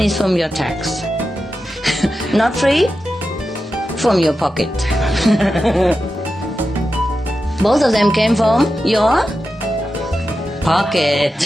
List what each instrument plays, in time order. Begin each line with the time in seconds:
Already playing: upright bass D2
0.01 high bongo, high conga, high timbale, maracas
0.09 grand piano B3 C4 E4 G4
0.18 high bongo, high conga, maracas
0.35 high bongo, high conga, maracas
0.51 resonator guitar played with a steel bar G5, high bongo, high conga, high timbale, maracas
0.60 grand piano A3 C4 E4 F#4
0.68 upright bass A1, resonator guitar played with a steel bar F5, high bongo, high conga, high timbale, maracas
0.76 grand piano A3 C4 E4 F#4
0.85 resonator guitar played with a steel bar F#5, high bongo, high conga, high timbale, maracas
1.01 grand piano A3 C4 E4 F#4, resonator guitar played with a steel bar E5, maracas
1.18 upright bass G1, grand piano A3 C4 E4 F#4, resonator guitar played with a steel bar C5, high bongo, low bongo, low timbale, maracas
1.36 resonator guitar played with a steel bar A#4, high bongo, low conga, low timbale, maracas
1.53 resonator guitar played with a steel bar B4, high bongo, high conga, high timbale, maracas
1.65 resonator guitar played with a steel bar C5
1.69 high bongo, high conga, high timbale, maracas
1.76 resonator guitar played with a steel bar B4
1.86 grand piano A3 B3 D4 F#4, resonator guitar played with a steel bar A4, high bongo, high conga, low timbale, maracas
2.03 upright bass D2, resonator guitar played with a steel bar G4, maracas
2.19 grand piano A3 B3 D4 F#4, resonator guitar played with a steel bar F#4, high bongo, high conga, low conga, high timbale, maracas
2.37 resonator guitar played with a steel bar A4, high bongo, high conga, maracas
2.53 upright bass F2, resonator guitar played with a steel bar B4, high bongo, low bongo, high conga, high timbale, low timbale, maracas
2.71 resonator guitar played with a steel bar G4, high bongo, high conga, high timbale, maracas
2.78 grand piano A3 B3 D4 F#4
2.88 resonator guitar played with a steel bar A4, high bongo, high conga, maracas
3.04 resonator guitar played with a steel bar B4, high bongo, high conga, maracas
3.21 resonator guitar played with a steel bar C5, high bongo, high conga, high timbale, low timbale, maracas
3.29 grand piano A3 C4 D#4 G4
3.38 upright bass A2, resonator guitar played with a steel bar D5, high bongo, maracas
3.46 grand piano A3 C4 D#4 G4
3.55 resonator guitar played with a steel bar D#5, high bongo, high conga, high timbale, maracas
3.71 upright bass F2, grand piano A3 C4 D#4 G4, resonator guitar played with a steel bar G5, high conga, high timbale, maracas
3.88 upright bass E2, grand piano A3 C4 D#4 G4, high bongo, low bongo, high conga, low timbale, maracas
4.06 high bongo, high conga, high timbale, maracas
4.23 resonator guitar played with a steel bar D5, high bongo, high conga, high timbale, maracas
4.39 high bongo, high conga, high timbale, maracas
4.56 grand piano B3 D4 F#4 G4, high bongo, high conga, low timbale, maracas
4.73 upright bass B1, resonator guitar played with a steel bar B4, maracas
4.89 grand piano B3 D4 F#4 G4, resonator guitar played with a steel bar E5, high bongo, high conga, low conga, high timbale, maracas
5.07 high bongo, high conga, low conga, maracas
5.24 upright bass C#2, resonator guitar played with a steel bar E5, high bongo, low bongo, high conga, high timbale, low timbale, maracas
5.41 high bongo, high conga, high timbale, maracas
5.48 grand piano B3 D4 F#4 G4
5.58 high bongo, high conga, maracas
5.69 high bongo
5.75 resonator guitar played with a steel bar C#5, high conga, maracas
5.80 high bongo
5.91 resonator guitar played with a steel bar F#5, high bongo, high conga, high timbale, low timbale, maracas
5.99 grand piano B3 C#4 E4 G4
6.03 low bongo
6.08 upright bass F#2, maracas
6.15 grand piano B3 C#4 E4 G4, high bongo
6.25 resonator guitar played with a steel bar A5, low bongo, high conga, high timbale, maracas
6.37 grand piano A#3, low bongo
6.41 upright bass C2, grand piano D4 E4 A4, high conga, high timbale, maracas
6.48 low bongo
6.58 upright bass B1, grand piano A#3 D4 E4 A4, high conga, high timbale, maracas
6.76 resonator guitar played with a steel bar F#5, high conga, low timbale, maracas
6.81 low bongo
6.92 grand piano B3 D4 F#4 A4, resonator guitar played with a steel bar B5, high bongo, high conga, high timbale, maracas
7.08 grand piano B3 D4 F#4 A4, high bongo, high conga, maracas
7.25 grand piano B3 D4 F#4 A4, resonator guitar played with a steel bar A5, high bongo, high conga, high timbale, low timbale, maracas
7.42 upright bass D2, high conga, maracas
7.59 high bongo, high conga, low conga, high timbale, maracas
7.67 grand piano B3 D4 F#4 A4
7.76 resonator guitar played with a steel bar F#5, high bongo, high conga, low conga, maracas
7.93 upright bass E2, resonator guitar played with a steel bar B5, high bongo, low bongo, high conga, high timbale, low timbale, maracas
8.10 high bongo, high conga, high timbale, maracas
8.26 grand piano C#4 D4 F#4 G#4, high bongo, high conga, maracas
8.42 grand piano C#4 D4 F#4 G#4, high bongo, high timbale, maracas
8.59 grand piano C#4 D4 F#4 G#4, high bongo, high conga, high timbale, low timbale, maracas
8.77 upright bass B1, resonator guitar played with a steel bar A#4, maracas
8.94 resonator guitar played with a steel bar B4, high bongo, high conga, high timbale, maracas
9.01 grand piano C#4 D4 F#4 G#4
9.11 resonator guitar played with a steel bar C#5, high bongo, high conga, high timbale, maracas
9.27 upright bass A1, resonator guitar played with a steel bar D5, high bongo, low bongo, high conga, low timbale, maracas
9.44 resonator guitar played with a steel bar D#5, high bongo, high timbale, maracas
9.61 grand piano B3 C#4 E4 G#4, resonator guitar played with a steel bar E5, high bongo, high timbale, maracas
9.78 grand piano B3 C#4 E4 G#4, resonator guitar played with a steel bar G#4, high bongo, high conga, maracas
9.94 grand piano B3 C#4 E4 G#4, resonator guitar played with a steel bar B4, high bongo, high conga, high timbale, low timbale, maracas
10.11 upright bass E2, resonator guitar played with a steel bar E5, maracas
10.28 resonator guitar played with a steel bar D#5, high bongo, high conga, low conga, high timbale, maracas
10.36 grand piano B3 C#4 E4 G#4
10.45 resonator guitar played with a steel bar G#4, high bongo, high conga, low conga, maracas
10.61 upright bass G2, resonator guitar played with a steel bar B4, high bongo, low bongo, high conga, high timbale, low timbale, maracas
10.79 resonator guitar played with a steel bar E5, high bongo, high conga, high timbale, maracas
10.94 grand piano B3 E4 F4 A4, resonator guitar played with a steel bar F5, high bongo, high conga, maracas
11.12 grand piano B3 E4 F4 A4, resonator guitar played with a steel bar B4, high bongo, high conga, high timbale, maracas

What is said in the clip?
is from your tax. not free, from your pocket. Both of them came from your pocket.